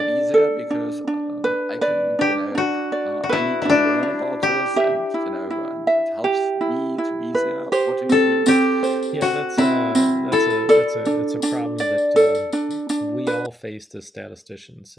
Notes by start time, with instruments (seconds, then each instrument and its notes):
Already playing: ukulele D4 A4 D5, koto A4
0.34 ukulele A4
0.70 ukulele D4
1.07 ukulele D4
1.44 ukulele B4
1.81 ukulele B4 D5
2.19 ukulele D4, koto G4
2.55 ukulele D4, koto F#4
2.92 ukulele D5
3.23 koto F#4
3.29 koto E4, ukulele B4
3.62 ukulele D4, koto E4
3.70 koto D4
4.03 ukulele D4
4.43 koto G4
4.76 ukulele G4 E5
5.14 ukulele E4
5.50 ukulele E4
5.87 ukulele E5
6.24 ukulele G4
6.61 ukulele E4
6.98 ukulele E4
7.35 ukulele B4
7.72 ukulele G4 C5, tambourine
8.09 ukulele C4, koto A4, tambourine
8.46 ukulele C4, koto G4, tambourine
8.83 ukulele C5, tambourine
9.03 tambourine
9.21 koto F#4, tambourine
9.57 ukulele C4, koto E4, tambourine
9.95 ukulele C4, tambourine
10.32 ukulele E4, koto A4, tambourine
10.50 tambourine
10.69 ukulele A4 D5, tambourine
11.05 ukulele D4, tambourine
11.42 ukulele D4, tambourine
11.78 ukulele D5, tambourine
11.98 tambourine
12.16 ukulele A4, tambourine
12.35 tambourine
12.53 ukulele D4, tambourine
12.71 tambourine
12.89 ukulele D4, tambourine
13.27 ukulele B4, tambourine